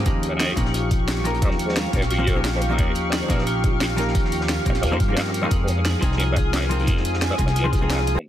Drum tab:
HH |x-x-x-x-x-x-x-xx|x-x-x-x-x-x-x-x-|x-x-x-x-x-x-x-x-|x-x-x-x-x-x-x-x-|
SD |----o-oo----oo--|-o-oo--o----oo--|----o-oo----o--o|-o-oo--o----oo--|
BD |o-----o---o-----|o-----o---o-----|o-----o---o-----|o-----o---o-----|

HH |x-x-x-x-x-x-x-xx|x-x-x-x-x-x-x-x-|
SD |----o-oo----oo--|-o-oo--o----oo--|
BD |o-----o---o-----|o-----o---o-----|